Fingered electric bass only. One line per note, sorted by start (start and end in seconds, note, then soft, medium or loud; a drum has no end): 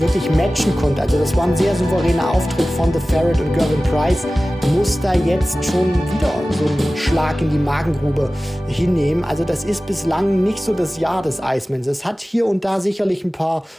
0.21 muted fingered electric bass stroke soft
0.33 0.54 B1 medium
0.58 0.85 B1 loud
0.83 1.04 F#1 medium
1.09 1.29 G1 loud
1.46 1.56 G1 medium
1.58 1.85 A1 medium
1.84 2.04 G1 medium
2.21 muted fingered electric bass stroke medium
2.34 2.54 B1 medium
2.59 2.84 E1 medium
2.84 3.04 F#1 loud
3.09 3.29 G1 loud
3.47 3.57 G1 loud
3.59 3.80 A1 loud
3.85 4.06 G1 medium
4.23 muted fingered electric bass stroke soft
4.36 4.57 B1 medium
4.62 4.83 B1 medium
4.87 5.09 C2 medium
5.14 5.36 D2 loud
5.53 5.64 D2 medium
5.67 5.89 E2 loud
5.95 6.17 D2 medium
6.35 muted fingered electric bass stroke soft
6.50 6.73 F#2 medium
6.78 6.89 E2 medium
7.07 11.45 G1 medium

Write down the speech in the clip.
wirklich matchen konnte. Also das war ein sehr souveräner Auftritt von The Ferret und Gervin Price. Muss da jetzt schon wieder so einen Schlag in die Magengrube hinnehmen. Also das ist bislang nicht so das Jahr des Icemans. Es hat hier und da sicherlich ein paar